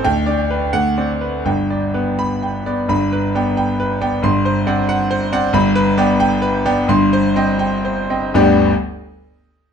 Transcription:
<<
  \new Staff \with { instrumentName = "Grand piano" } { \time 6/8 \key g \major \tempo 4. = 86 << { g''4 r8 fis''4 r8 | r4. b''4 r8 | b''4 r2 | c'''4 r2 |
b''4 r2 | c'''4 r2 | <g,, d, g b d' g'>8 r2 r8 | } \\ { r8 d''8 b'8 r8 d''8 b'8 | g''8 d''8 b'4 g''8 d''8 | r8 b'8 <d'' g''>8 g''8 b'8 <d'' g''>8 | r8 c''8 <d'' fis''>8 fis''8 c''8 <d'' fis''>8 |
r8 b'8 <d'' g''>8 g''8 b'8 <d'' g''>8 | r8 c''8 <ees'' g''>8 g''8 c''8 <ees'' g''>8 | r2. | } >> }
  \new Staff \with { instrumentName = "Grand piano" } { \clef bass \time 6/8 \key g \major d,8 d'4 d,8 c'4 | <g,, g,>4 b4 r8 b8 | <g,, g,>4 b4 r8 b8 | <g,, g,>4 c'4 r8 c'8 |
<g,, g,>4 b4 r8 b8 | <g,, g,>4 c'4 r8 c'8 | r2. | }
>>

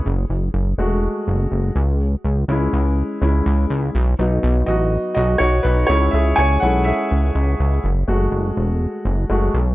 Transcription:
<<
  \new Staff \with { instrumentName = "Upright piano" } { \time 4/4 \key fis \dorian \tempo 4 = 123 << { r1 | r1 | r4. <fis' dis''>4 <fis' dis''>8 <fis' cis''>8 <dis' b'>8 | cis''8 <gis' e''>8 <cis'' gis''>8 <a' fis''>8 <gis' e''>4. r8 |
r1 | } \\ { r4. <gis a fis'>2 r8 | r4 <gis cis' e'>8 r4 <gis cis' e'>8 r4 | r8 <fis b dis'>4. r2 | <gis cis' e'>8 r4 <gis cis' e'>8 r2 |
r8 <gis a fis'>4. r4 <gis a fis'>8 r8 | } >> }
  \new Staff \with { instrumentName = "Analog synth bass" } { \clef bass \time 4/4 \key fis \dorian fis,,8 fis,,8 fis,,8 e,,8. r16 fis,,8 fis,,8 cis,8~ | cis,8 cis,8 cis,8 cis,8. r16 cis,8 cis,8 cis,8 | b,,8 b,,8 b,,8 a,,8. r16 b,,8 b,,8 b,,8 | cis,8 cis,8 cis,8 b,,8. r16 cis,8 cis,8 cis,8 |
fis,,8 fis,,8 fis,,8 e,,8. r16 fis,,8 fis,,8 b,,8 | }
>>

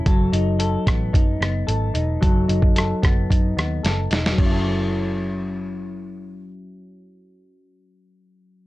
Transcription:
<<
  \new Staff \with { instrumentName = "Clean electric guitar" } { \time 4/4 \key fis \dorian \tempo 4 = 111 <fis a'>8 dis'8 a'8 b8 dis'8 b8 a'8 dis'8 | <fis a'>8 dis'8 a'8 b8 dis'8 b8 a'8 dis'8 | <fis cis' e' a'>1~ | <fis cis' e' a'>1 | }
  \new Staff \with { instrumentName = "Picked electric bass" } { \clef bass \time 4/4 \key fis \dorian fis,,8 fis,,4 a,,8 fis,8 fis,,8 gis,,8 e,,8 | fis,,8 fis,,4 fis,,8 fis,8 dis,8 fis,,8 e,,8 | fis,,1~ | fis,,1 | }
  \new DrumStaff \with { instrumentName = "Drums" } \drummode { \time 4/4 <hh bd>8 hh8 hh8 <hh bd ss>8 <hh bd>8 <hh ss>8 hh8 hh8 | <hh bd>8 hh16 bd16 <hh ss>8 <hh bd ss>8 <hh bd>8 <hh ss>8 <hh sn>8 <hh sn>16 sn16 | <cymc bd>4 r4 r4 r4 | r4 r4 r4 r4 | }
>>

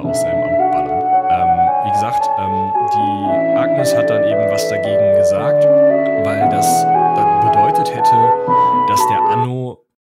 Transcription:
<<
  \new Staff \with { instrumentName = "Flute" } { \time 3/4 \key b \dorian \tempo 4 = 57 e''8 fis''4 gis''8 a''8 gis''8 | e''8 d''8 e''8 d''8 d''8 e''8 | fis''8 gis''4 a''8 b''8 a''8 | }
  \new Staff \with { instrumentName = "Grand piano" } { \time 3/4 \key b \dorian b,,16 d'16 fis'16 a'16 cis''16 d''16 cis''16 d''16 cis''16 a'16 fis'16 d'16 | a,,16 d'16 g'16 a'16 b'16 a'16 g'16 a'16 d,16 cis'16 fis'16 a'16 | <e,, e,>16 b16 fis'16 gis'16 e''16 b'16 fis''16 b'16 b,,16 b16 fis'16 gis'16 | }
>>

